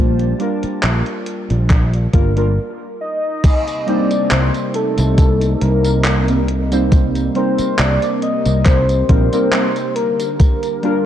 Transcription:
0.00 0.32 A#1 loud
0.00 0.35 G3 medium
0.00 0.35 A#3 medium
0.00 0.35 D4 medium
0.00 0.35 F4 medium
0.00 2.53 G4 medium
0.00 0.35 C5 loud
0.00 2.53 D5 medium
0.00 2.53 F5 medium
0.00 2.54 A5 medium
0.20 closed hi-hat soft
0.39 2.08 G3 medium
0.39 2.09 A#3 medium
0.39 2.09 D4 medium
0.39 2.10 F4 medium
0.39 2.10 A#4 medium
0.39 closed hi-hat soft
0.63 muted fretless electric bass stroke soft
0.63 closed hi-hat soft
0.83 1.01 A#1 loud
0.83 clap loud
0.83 closed hi-hat loud
1.06 closed hi-hat soft
1.26 closed hi-hat medium
1.50 2.06 A#1 loud
1.50 closed hi-hat soft
1.70 kick loud
1.70 clap medium
1.70 closed hi-hat loud
1.93 closed hi-hat soft
2.13 2.57 G1 medium
2.13 2.31 G3 medium
2.13 2.31 A#3 medium
2.13 2.32 D4 medium
2.13 2.32 F4 medium
2.13 2.32 A#4 loud
2.13 kick loud
2.13 closed hi-hat medium
2.36 2.52 G3 medium
2.36 2.52 A#3 medium
2.36 2.52 D4 medium
2.36 2.52 F4 medium
2.36 2.53 A#4 loud
2.36 closed hi-hat soft
3.01 3.90 D#5 loud
3.44 9.92 C3 medium
3.44 11.05 G3 medium
3.44 11.05 A#3 medium
3.44 9.93 D#4 medium
3.44 kick loud
3.44 closed hi-hat loud
3.44 tambourine soft
3.44 crash loud
3.68 closed hi-hat soft
3.68 tambourine soft
3.86 6.22 G3 loud
3.86 6.22 A#3 medium
3.86 6.23 C4 medium
3.86 6.23 D#4 medium
3.86 6.24 C5 loud
3.86 4.33 D5 loud
3.86 closed hi-hat soft
4.11 closed hi-hat soft
4.11 tambourine medium
4.31 4.49 C2 loud
4.31 4.77 C5 loud
4.31 clap loud
4.31 closed hi-hat loud
4.31 tambourine soft
4.54 closed hi-hat soft
4.54 tambourine soft
4.74 5.63 A4 loud
4.74 closed hi-hat medium
4.98 5.54 C2 medium
4.98 closed hi-hat soft
4.98 tambourine medium
5.18 kick loud
5.18 closed hi-hat loud
5.18 tambourine soft
5.41 closed hi-hat soft
5.41 tambourine soft
5.61 7.28 C2 medium
5.61 6.49 A#4 medium
5.61 closed hi-hat medium
5.85 closed hi-hat soft
5.85 tambourine medium
6.04 clap loud
6.04 closed hi-hat medium
6.04 tambourine soft
6.28 6.46 G3 medium
6.28 6.46 A#3 medium
6.28 6.46 C4 medium
6.28 6.47 D#4 medium
6.28 6.47 A#4 medium
6.28 closed hi-hat soft
6.28 tambourine soft
6.48 closed hi-hat medium
6.71 7.30 G3 medium
6.71 7.31 A#3 medium
6.71 7.31 C4 medium
6.71 7.31 D#4 medium
6.71 7.31 C5 loud
6.71 closed hi-hat soft
6.71 tambourine medium
6.92 kick loud
6.92 closed hi-hat loud
6.92 tambourine soft
7.15 closed hi-hat soft
7.15 tambourine soft
7.34 9.04 G3 medium
7.34 9.04 A#3 medium
7.34 9.05 C4 medium
7.34 9.05 D#4 medium
7.34 9.06 A#4 medium
7.34 7.81 C5 medium
7.34 closed hi-hat soft
7.58 muted fretless electric bass stroke soft
7.58 closed hi-hat soft
7.58 tambourine medium
7.79 7.97 C2 loud
7.79 8.24 D5 loud
7.79 clap loud
7.79 closed hi-hat loud
7.79 tambourine soft
8.02 closed hi-hat soft
8.02 tambourine soft
8.22 8.67 D#5 medium
8.22 closed hi-hat medium
8.45 9.02 C2 loud
8.45 closed hi-hat soft
8.45 tambourine medium
8.65 9.08 C5 loud
8.65 kick loud
8.65 clap medium
8.65 closed hi-hat loud
8.65 tambourine soft
8.89 closed hi-hat soft
8.89 tambourine soft
9.09 9.27 A#1 medium
9.09 9.27 G3 medium
9.09 9.27 A#3 medium
9.09 9.27 C4 medium
9.09 9.28 D#4 medium
9.09 9.28 A#4 loud
9.09 9.97 C5 loud
9.09 kick loud
9.09 closed hi-hat medium
9.32 9.48 G3 loud
9.32 9.48 A#3 medium
9.32 9.48 C4 medium
9.32 9.48 D#4 medium
9.32 9.48 A#4 loud
9.32 closed hi-hat soft
9.32 tambourine medium
9.52 9.66 G3 medium
9.52 9.66 A#3 medium
9.52 9.66 C4 medium
9.52 9.66 D#4 medium
9.52 9.66 C5 loud
9.52 clap loud
9.52 closed hi-hat medium
9.52 tambourine soft
9.76 closed hi-hat soft
9.76 tambourine soft
9.96 11.05 D3 medium
9.96 10.38 A#4 medium
9.96 closed hi-hat medium
10.20 closed hi-hat soft
10.20 tambourine medium
10.39 11.05 A#4 loud
10.39 kick loud
10.39 closed hi-hat medium
10.39 tambourine soft
10.63 closed hi-hat soft
10.63 tambourine soft
10.82 11.05 G3 loud
10.82 11.05 A#3 medium
10.82 11.05 D4 medium
10.82 11.05 F4 loud
10.82 11.05 A#4 loud
10.82 closed hi-hat soft

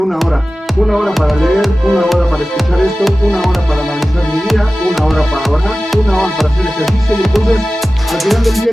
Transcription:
0.21 8.67 E4 medium
0.21 kick loud
0.69 kick loud
0.79 8.67 A4 medium
1.00 8.67 E5 medium
1.17 kick loud
1.30 kick medium
1.40 1.51 C5 medium
1.53 1.60 A4 medium
1.64 1.73 A4 medium
1.64 kick loud
1.77 2.25 C5 medium
2.08 8.67 A5 medium
2.08 kick loud
2.49 2.56 C5 medium
2.59 2.68 C5 medium
2.59 kick loud
2.72 2.79 A4 medium
2.83 2.92 A4 medium
3.07 kick loud
3.44 kick medium
3.55 kick loud
4.02 kick loud
4.50 kick loud
4.98 kick loud
5.11 kick medium
5.45 kick loud
5.93 kick loud
6.40 kick loud
6.88 kick loud
7.25 kick medium
7.36 kick loud
7.82 kick loud
7.82 closed hi-hat soft
7.82 shaker medium
7.97 snare soft
8.06 snare soft
8.06 shaker medium
8.20 snare soft
8.20 closed hi-hat medium
8.31 kick loud
8.31 snare loud
8.31 closed hi-hat soft
8.31 shaker medium
8.44 closed hi-hat soft
8.55 shaker medium

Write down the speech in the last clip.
una hora una hora para leer, una hora para escuchar esto, una hora para analizar mi día, una hora para orar, una hora para hacer ejercicio y entonces al final del día